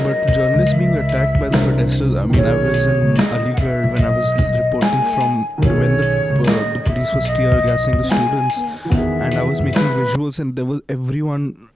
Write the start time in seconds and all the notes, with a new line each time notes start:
Already playing: F#3 C#4 E4 A#4 D#5
0.28 kick, closed hi-hat
0.53 C#2
0.67 closed hi-hat
0.71 E5
1.09 closed hi-hat
1.35 kick
1.50 C2 E3 C4, finger snap, snare, closed hi-hat
1.55 D4 A#4
1.92 closed hi-hat
2.30 D#3, closed hi-hat
2.34 B1 A3 C#5, kick
2.38 C#4
2.43 G#4
2.74 closed hi-hat
3.01 C#2
3.16 D#5, finger snap, snare, closed hi-hat
3.53 F#5, closed hi-hat
3.58 E5, kick
3.83 B1
3.96 D#5, kick, closed hi-hat
4.38 kick, closed hi-hat
4.81 G#5, finger snap, snare, closed hi-hat
5.21 closed hi-hat
5.58 D#3
5.62 B1 A3 C#5, kick, closed hi-hat
5.67 C#4
5.71 G#4
6.03 closed hi-hat
6.30 C#2
6.45 D#5, finger snap, snare, closed hi-hat
6.84 D#5 E5, kick, closed hi-hat
7.12 B1
7.25 D#5, closed hi-hat
7.52 kick
7.68 closed hi-hat
7.93 kick
8.10 G#5, finger snap, snare, closed hi-hat
8.50 closed hi-hat
8.85 E3
8.89 E2 B3 E5, kick, closed hi-hat
8.94 D#3
8.98 G#4
9.31 closed hi-hat
9.59 F#2
9.73 B4, finger snap, snare, closed hi-hat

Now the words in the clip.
But journalists being attacked by the protesters. I mean, I was in Aligarh when I was reporting Yeah. from when the uh, the police was tear gassing the Hmm. students, Yeah. and I was making visuals, and there was everyone.